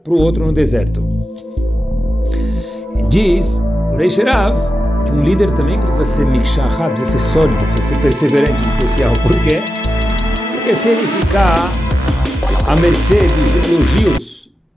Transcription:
0.18 0.52 A1 medium
0.18 11.18 A3 medium
0.18 11.18 E4 medium
0.18 5.66 B4 medium
0.18 2.93 C5 medium
0.18 closed hi-hat medium
0.36 closed hi-hat medium
0.53 0.69 E1 medium
0.53 closed hi-hat medium
0.70 1.21 A1 medium
0.70 closed hi-hat medium
0.88 closed hi-hat medium
1.05 closed hi-hat medium
1.22 closed hi-hat medium
1.39 closed hi-hat medium
1.48 closed hi-hat soft
1.56 1.90 A1 medium
1.56 closed hi-hat medium
1.74 closed hi-hat medium
1.91 2.07 E1 medium
1.91 closed hi-hat medium
2.08 2.58 A1 medium
2.08 closed hi-hat medium
2.25 closed hi-hat medium
2.43 closed hi-hat medium
2.60 closed hi-hat medium
2.77 closed hi-hat medium
2.86 closed hi-hat soft
2.94 3.28 A1 medium
2.94 5.69 D5 medium
2.94 closed hi-hat medium
3.12 closed hi-hat medium
3.29 3.45 E1 medium
3.29 closed hi-hat medium
3.46 3.96 A1 medium
3.46 closed hi-hat medium
3.63 closed hi-hat medium
3.81 closed hi-hat medium
3.98 closed hi-hat medium
4.15 closed hi-hat medium
4.24 closed hi-hat soft
4.32 4.65 A1 medium
4.32 closed hi-hat medium
4.49 closed hi-hat medium
4.67 4.83 E1 medium
4.67 closed hi-hat medium
4.84 5.00 A1 medium
4.84 closed hi-hat medium
5.01 5.69 B1 loud
5.01 closed hi-hat medium
5.18 closed hi-hat medium
5.36 closed hi-hat medium
5.53 closed hi-hat medium
5.62 closed hi-hat soft
5.70 6.03 A1 medium
5.70 11.18 A4 medium
5.70 8.45 C5 medium
5.70 closed hi-hat medium
5.87 closed hi-hat medium
6.05 6.21 E1 medium
6.05 closed hi-hat medium
6.22 6.72 A1 medium
6.22 closed hi-hat medium
6.39 closed hi-hat medium
6.56 closed hi-hat medium
6.74 closed hi-hat medium
6.91 closed hi-hat medium
7.00 closed hi-hat soft
7.08 7.41 A1 loud
7.08 closed hi-hat medium
7.25 closed hi-hat medium
7.43 7.59 E1 medium
7.43 closed hi-hat medium
7.60 8.10 A1 medium
7.60 closed hi-hat medium
7.77 closed hi-hat medium
7.94 closed hi-hat medium
8.12 closed hi-hat medium
8.29 closed hi-hat medium
8.37 closed hi-hat soft
8.46 8.79 A1 medium
8.46 11.21 E5 medium
8.46 closed hi-hat medium
8.46 riser medium
8.63 closed hi-hat medium
8.81 8.96 E1 medium
8.81 closed hi-hat medium
8.98 9.48 A1 medium
8.98 closed hi-hat medium
9.15 closed hi-hat medium
9.32 closed hi-hat medium
9.50 closed hi-hat medium
9.67 closed hi-hat medium
9.75 closed hi-hat soft
9.84 10.17 A1 medium
9.84 closed hi-hat loud
10.01 closed hi-hat medium
10.10 closed hi-hat soft
10.18 10.34 E1 medium
10.18 closed hi-hat medium
10.36 closed hi-hat medium
11.22 11.55 A1 loud
11.22 14.18 A3 medium
11.22 14.18 E4 medium
11.22 14.18 B4 medium
11.22 13.97 C5 medium
11.22 kick loud
11.22 closed hi-hat loud
11.22 crash loud
11.22 impact medium
11.31 cross-stick medium
11.39 cross-stick soft
11.39 closed hi-hat medium
11.48 cross-stick medium
11.57 snare loud
11.57 closed hi-hat loud
11.74 closed hi-hat medium
11.91 12.24 C2 loud
11.91 kick loud
11.91 closed hi-hat loud
12.08 kick loud
12.08 snare soft
12.08 closed hi-hat medium
12.25 snare loud
12.25 closed hi-hat loud
12.34 kick medium
12.43 12.76 G1 medium
12.43 closed hi-hat medium
12.51 closed hi-hat soft
12.60 kick loud
12.60 closed hi-hat medium
12.77 13.62 A1 loud
12.77 cross-stick soft
12.77 closed hi-hat medium
12.86 cross-stick medium
12.94 snare loud
12.94 closed hi-hat medium
13.12 kick loud
13.12 open hi-hat medium
13.20 kick loud
13.29 closed hi-hat loud
13.46 snare soft
13.46 closed hi-hat medium
13.63 snare loud
13.63 closed hi-hat loud
13.81 13.96 C2 loud
13.81 closed hi-hat medium
13.89 closed hi-hat soft
13.98 14.18 A1 loud
13.98 14.18 E5 medium
13.98 kick loud
13.98 closed hi-hat medium
14.06 cross-stick medium

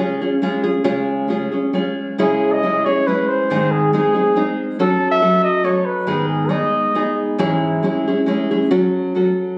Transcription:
0.00 0.20 G#3 medium
0.00 0.20 C#4 medium
0.00 0.20 F4 medium
0.00 0.20 G#4 medium
0.22 0.42 C#4 soft
0.22 0.42 F4 soft
0.22 0.42 G#4 soft
0.42 0.64 G#3 medium
0.42 0.63 C#4 medium
0.42 0.63 F4 medium
0.42 0.62 G#4 medium
0.64 0.83 C#4 soft
0.64 0.83 F4 soft
0.64 0.84 G#4 medium
0.84 1.28 C#3 medium
0.84 1.28 G#3 medium
0.84 1.28 C#4 medium
0.84 1.28 F4 medium
0.84 1.30 G#4 medium
1.28 1.51 G#3 medium
1.28 1.52 C#4 medium
1.28 1.51 F4 medium
1.28 1.50 G#4 medium
1.52 1.72 C#4 soft
1.52 1.73 F4 soft
1.52 1.73 G#4 soft
1.73 2.18 G#3 soft
1.73 2.18 C#4 soft
1.73 2.19 F4 medium
1.73 2.19 G#4 medium
2.18 2.63 C#3 medium
2.18 2.63 G#3 medium
2.18 2.62 C#4 medium
2.18 2.63 E4 medium
2.18 2.64 G#4 medium
2.18 2.54 G#4 medium
2.53 2.87 D#5 medium
2.63 2.86 G#3 medium
2.63 2.86 C#4 soft
2.63 2.86 E4 medium
2.63 2.85 G#4 medium
2.85 3.06 C#4 soft
2.85 3.07 E4 soft
2.85 3.07 G#4 soft
2.85 3.09 C#5 medium
3.07 3.50 G#3 medium
3.07 3.50 C#4 medium
3.07 3.51 E4 medium
3.07 3.50 G#4 medium
3.07 3.30 B4 medium
3.28 3.73 C5 medium
3.50 3.93 G#2 medium
3.50 3.93 D#3 medium
3.50 3.92 G#3 medium
3.50 3.93 C4 medium
3.50 3.93 D#4 medium
3.50 3.93 G#4 medium
3.72 3.93 G#4 medium
3.93 4.15 G#3 medium
3.93 4.14 C4 soft
3.93 4.14 D#4 medium
3.93 4.54 G#4 medium
3.93 4.13 G#4 medium
4.14 4.34 G#3 soft
4.14 4.35 C4 soft
4.14 4.35 D#4 soft
4.14 4.36 G#4 soft
4.36 4.78 G#3 medium
4.36 4.79 C4 medium
4.36 4.79 D#4 medium
4.36 4.79 G#4 medium
4.79 5.20 F#3 medium
4.79 5.20 C#4 medium
4.79 5.21 F#4 medium
4.79 5.21 A4 medium
4.79 5.10 A4 loud
5.12 5.41 E5 loud
5.21 5.62 F#3 medium
5.21 5.63 C#4 soft
5.21 5.63 F#4 medium
5.21 5.64 A4 medium
5.44 5.67 D#5 loud
5.63 6.06 F#3 medium
5.63 6.07 C#4 medium
5.63 6.07 F#4 medium
5.63 6.07 A4 medium
5.63 5.87 C#5 medium
5.86 6.28 B4 medium
6.07 6.50 G#2 medium
6.07 6.50 D#3 medium
6.07 6.49 G#3 medium
6.07 6.49 B3 medium
6.07 6.49 D#4 medium
6.07 6.50 G#4 medium
6.28 6.53 G#4 medium
6.49 6.93 G#3 medium
6.49 6.94 B3 medium
6.49 6.94 D#4 medium
6.49 6.94 G#4 soft
6.49 7.18 D#5 medium
6.94 7.38 G#3 soft
6.94 7.39 B3 medium
6.94 7.39 D#4 medium
6.94 7.39 G#4 medium
7.38 7.83 G#2 medium
7.38 7.83 E3 medium
7.38 7.82 G#3 medium
7.38 7.83 C#4 medium
7.38 7.83 E4 medium
7.38 7.84 G#4 medium
7.83 8.06 G#3 medium
7.83 8.06 C#4 medium
7.83 8.07 E4 medium
7.83 8.06 G#4 medium
8.08 8.25 G#3 soft
8.08 8.26 C#4 soft
8.08 8.27 E4 soft
8.08 8.27 G#4 soft
8.26 8.50 G#3 medium
8.26 8.50 C#4 medium
8.26 8.50 E4 medium
8.26 8.50 G#4 medium
8.51 8.70 G#3 soft
8.51 8.70 C#4 soft
8.51 8.70 E4 soft
8.51 8.71 G#4 medium
8.71 9.13 F#3 medium
8.71 9.14 C#4 medium
8.71 9.14 F#4 medium
8.71 9.15 A4 medium
9.15 9.56 F#3 medium
9.15 9.57 C#4 medium
9.15 9.57 F#4 medium
9.15 9.57 A4 medium

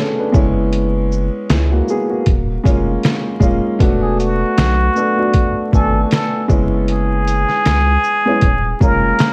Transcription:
0.00 0.36 A3 medium
0.00 0.33 B3 medium
0.00 0.18 C#4 medium
0.00 0.20 D4 medium
0.00 0.36 F#4 medium
0.00 0.36 G#4 medium
0.00 0.36 A4 medium
0.19 0.55 D4 medium
0.19 0.55 B4 medium
0.32 1.30 F#1 loud
0.32 1.49 G#3 medium
0.32 1.49 B3 medium
0.32 1.50 C#4 medium
0.32 1.49 E4 loud
0.32 kick loud
0.32 shaker soft
0.73 closed hi-hat medium
1.12 shaker soft
1.50 1.82 C#2 loud
1.50 1.71 G#3 medium
1.50 1.71 E4 medium
1.50 finger snap medium
1.50 snare loud
1.50 closed hi-hat medium
1.72 1.88 A#3 medium
1.72 1.88 F#4 medium
1.88 2.10 B3 medium
1.88 2.10 G#4 medium
1.88 shaker soft
2.10 2.47 A#3 soft
2.10 2.46 F#4 medium
2.26 2.59 D#1 loud
2.26 kick loud
2.26 closed hi-hat medium
2.64 2.97 F1 medium
2.64 3.36 G#3 medium
2.64 3.37 A#3 medium
2.64 3.37 C#4 medium
2.64 3.38 F4 medium
2.64 kick loud
2.64 closed hi-hat soft
2.64 shaker soft
3.03 finger snap medium
3.03 snare loud
3.03 closed hi-hat medium
3.40 3.59 D#1 loud
3.40 3.77 G#3 medium
3.40 3.77 A#3 medium
3.40 3.78 C#4 medium
3.40 3.79 F4 medium
3.40 kick medium
3.40 shaker soft
3.79 4.44 E1 loud
3.79 4.88 A3 loud
3.79 4.88 B3 medium
3.79 4.89 D4 medium
3.79 4.89 F#4 loud
3.79 kick loud
3.79 closed hi-hat medium
4.02 4.21 G#4 medium
4.19 5.69 F#4 loud
4.19 closed hi-hat soft
4.19 shaker soft
4.58 4.90 B1 medium
4.58 finger snap medium
4.58 snare loud
4.58 closed hi-hat medium
4.95 5.14 A3 medium
4.95 5.16 B3 medium
4.95 5.17 D4 medium
4.95 5.17 A4 medium
4.95 shaker soft
5.16 5.68 A3 medium
5.16 5.69 B3 medium
5.16 5.70 D4 medium
5.16 5.70 F#4 medium
5.34 kick medium
5.34 closed hi-hat medium
5.72 6.05 G#1 loud
5.72 6.49 A3 medium
5.72 6.48 B3 medium
5.72 6.50 D4 medium
5.72 6.08 A4 medium
5.72 6.51 G#5 medium
5.72 kick loud
5.72 shaker soft
6.11 6.46 A4 medium
6.11 finger snap loud
6.11 snare loud
6.11 closed hi-hat medium
6.48 7.45 F#1 loud
6.48 7.93 G#3 medium
6.48 7.93 B3 medium
6.48 7.94 C#4 medium
6.48 7.95 E4 medium
6.48 kick loud
6.48 shaker soft
6.88 8.77 G#4 loud
6.88 closed hi-hat medium
7.28 closed hi-hat soft
7.28 shaker soft
7.49 snare soft
7.65 7.98 C#2 loud
7.65 finger snap loud
7.65 snare loud
7.65 closed hi-hat medium
8.04 shaker soft
8.26 8.42 G#3 medium
8.26 8.43 B3 medium
8.26 8.44 C#4 medium
8.26 8.44 E4 medium
8.41 8.74 D#1 loud
8.41 kick medium
8.41 closed hi-hat medium
8.80 9.13 F1 medium
8.80 9.33 G#3 medium
8.80 9.33 A#3 medium
8.80 9.33 C#4 medium
8.80 9.33 F4 medium
8.80 9.33 A#4 medium
8.80 kick loud
8.80 shaker soft
9.19 finger snap medium
9.19 snare loud
9.19 closed hi-hat medium

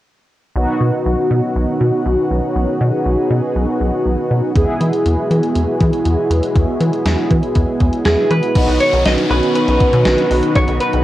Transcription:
0.56 0.66 B1 loud
0.56 4.52 D#3 medium
0.56 4.52 F#3 medium
0.56 8.52 B3 medium
0.56 4.52 B3 medium
0.56 4.52 C#4 medium
0.56 4.52 D#4 medium
0.56 2.54 F#4 medium
0.56 4.52 F#4 medium
0.81 0.91 B2 medium
1.06 1.16 B1 loud
1.31 1.41 B2 medium
1.56 1.66 B1 loud
1.81 1.91 B2 medium
2.06 2.16 B1 loud
2.31 2.41 B1 medium
2.56 2.66 B1 loud
2.56 4.54 G#4 medium
2.81 2.91 B2 loud
3.06 3.16 B1 loud
3.30 3.41 B2 medium
3.55 3.66 B1 loud
3.81 3.91 B1 loud
4.06 4.16 B1 medium
4.31 4.41 B2 medium
4.56 4.66 E2 loud
4.56 8.52 E3 medium
4.56 8.52 F#3 medium
4.56 8.52 G#3 medium
4.56 8.52 B3 medium
4.56 8.52 E4 medium
4.56 8.52 F#4 medium
4.56 8.52 G#4 medium
4.56 kick loud
4.56 closed hi-hat medium
4.81 4.91 E3 medium
4.81 closed hi-hat medium
4.93 closed hi-hat soft
5.06 5.16 E2 loud
5.06 closed hi-hat medium
5.30 5.41 E3 loud
5.30 closed hi-hat medium
5.43 closed hi-hat soft
5.55 5.66 E2 loud
5.55 closed hi-hat medium
5.80 5.91 E3 medium
5.80 kick medium
5.80 closed hi-hat medium
5.93 closed hi-hat soft
6.05 6.16 E2 loud
6.05 closed hi-hat medium
6.30 6.41 E2 loud
6.30 closed hi-hat medium
6.43 closed hi-hat medium
6.56 6.66 E2 loud
6.56 kick loud
6.56 closed hi-hat medium
6.81 6.91 E3 medium
6.81 closed hi-hat medium
6.93 closed hi-hat soft
7.05 7.16 E2 loud
7.05 snare loud
7.05 closed hi-hat medium
7.31 7.41 E3 loud
7.31 kick medium
7.31 closed hi-hat medium
7.43 closed hi-hat soft
7.55 7.66 E2 loud
7.55 kick medium
7.55 closed hi-hat medium
7.80 7.91 E2 medium
7.80 kick medium
7.80 closed hi-hat medium
7.93 closed hi-hat soft
8.05 8.16 E2 loud
8.05 8.31 G#4 medium
8.05 snare loud
8.05 closed hi-hat medium
8.31 8.41 E3 medium
8.31 8.80 B4 loud
8.31 closed hi-hat medium
8.43 closed hi-hat medium
8.55 8.66 B1 loud
8.55 11.03 D#3 medium
8.55 11.03 F#3 medium
8.55 11.03 B3 medium
8.55 10.54 C#4 medium
8.55 11.03 D#4 medium
8.55 11.03 F#4 medium
8.55 kick loud
8.55 closed hi-hat medium
8.55 crash loud
8.55 downlifter medium
8.68 8.79 B1 loud
8.68 closed hi-hat medium
8.80 9.05 C#5 loud
8.80 closed hi-hat medium
8.93 9.04 B1 loud
8.93 closed hi-hat soft
9.06 9.16 B1 loud
9.06 9.12 D#5 loud
9.06 snare loud
9.06 closed hi-hat medium
9.18 closed hi-hat medium
9.30 9.41 B1 loud
9.30 9.54 B4 loud
9.30 open hi-hat medium
9.43 closed hi-hat soft
9.55 10.55 B4 loud
9.55 closed hi-hat medium
9.68 9.79 B1 loud
9.68 closed hi-hat medium
9.80 kick medium
9.80 closed hi-hat medium
9.93 10.04 B2 loud
9.93 closed hi-hat medium
10.05 10.16 B1 loud
10.05 snare loud
10.05 closed hi-hat medium
10.18 closed hi-hat soft
10.31 10.41 B1 loud
10.31 open hi-hat medium
10.43 closed hi-hat medium
10.55 10.66 B1 loud
10.55 11.03 D#4 medium
10.55 10.80 C#5 loud
10.55 kick loud
10.55 closed hi-hat medium
10.68 10.79 B1 medium
10.68 closed hi-hat medium
10.80 11.03 B4 medium
10.80 closed hi-hat medium
10.93 11.03 B1 loud
10.93 closed hi-hat soft

